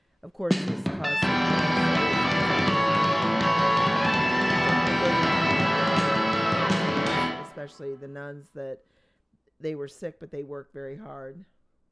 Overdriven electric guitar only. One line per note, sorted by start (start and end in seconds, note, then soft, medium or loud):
1.22 1.77 E2 medium
1.22 1.77 B2 medium
1.22 1.58 E3 medium
1.22 1.58 G3 medium
1.22 1.59 B3 medium
1.22 1.60 E4 medium
1.59 1.93 E3 medium
1.59 1.94 G3 medium
1.59 1.94 B3 medium
1.59 1.95 E4 medium
1.94 2.15 E3 medium
1.94 2.13 G3 medium
1.94 2.13 B3 medium
1.94 2.12 E4 medium
2.13 2.31 E3 medium
2.13 2.30 G3 medium
2.13 2.31 B3 medium
2.13 2.32 E4 medium
2.30 2.66 E2 medium
2.30 2.66 B2 medium
2.30 2.51 E3 medium
2.30 2.49 G3 loud
2.30 2.48 B3 medium
2.30 2.49 E4 medium
2.49 2.67 E3 medium
2.49 2.67 G3 medium
2.49 2.67 B3 medium
2.49 2.68 E4 medium
2.66 3.22 A2 medium
2.66 3.03 E3 medium
2.66 3.03 A3 medium
2.66 3.04 C#4 medium
2.66 3.05 E4 loud
3.03 3.39 E3 medium
3.03 3.39 A3 medium
3.03 3.40 C#4 medium
3.03 3.41 E4 medium
3.40 3.77 E3 medium
3.40 3.58 A3 medium
3.40 3.57 C#4 medium
3.40 3.57 E4 medium
3.57 3.77 A3 medium
3.57 3.77 C#4 medium
3.57 3.78 E4 medium
3.76 4.12 A2 medium
3.76 4.13 E3 medium
3.76 3.94 A3 medium
3.76 3.93 C#4 medium
3.76 3.93 E4 medium
3.94 4.13 A3 medium
3.94 4.12 C#4 medium
3.94 4.14 E4 medium
4.12 4.68 E2 medium
4.12 4.68 B2 medium
4.12 4.48 E3 medium
4.12 4.48 G3 medium
4.12 4.49 B3 medium
4.12 4.50 E4 medium
4.49 4.86 E3 medium
4.49 4.85 G3 medium
4.49 4.86 B3 medium
4.49 4.88 E4 medium
4.86 5.06 E3 medium
4.86 5.05 G3 medium
4.86 5.05 B3 medium
4.86 5.04 E4 medium
5.05 5.23 E3 medium
5.05 5.23 G3 medium
5.05 5.23 B3 medium
5.05 5.24 E4 medium
5.22 5.58 E2 medium
5.22 5.59 B2 medium
5.22 5.43 E3 medium
5.22 5.41 G3 medium
5.22 5.41 B3 medium
5.22 5.41 E4 medium
5.41 5.60 E3 medium
5.41 5.59 G3 medium
5.41 5.59 B3 medium
5.41 5.61 E4 medium
5.60 6.15 A2 medium
5.60 5.96 E3 medium
5.60 5.96 A3 medium
5.60 5.97 C#4 medium
5.60 5.97 E4 medium
5.97 6.32 E3 medium
5.97 6.32 A3 medium
5.97 6.33 C#4 medium
5.97 6.34 E4 medium
6.33 6.68 E3 medium
6.33 6.52 A3 medium
6.33 6.51 C#4 medium
6.33 6.50 E4 medium
6.51 6.69 A3 medium
6.51 6.70 C#4 medium
6.51 6.70 E4 medium
6.69 7.05 A2 medium
6.69 7.05 E3 medium
6.69 6.89 A3 medium
6.69 6.88 C#4 medium
6.69 6.87 E4 medium
6.88 7.06 A3 soft
6.88 7.06 C#4 medium
6.88 7.05 E4 medium
7.07 7.21 E2 medium
7.07 7.22 B2 medium
7.07 7.22 E3 medium
7.07 7.22 G3 medium
7.07 7.22 B3 medium
7.07 7.22 E4 loud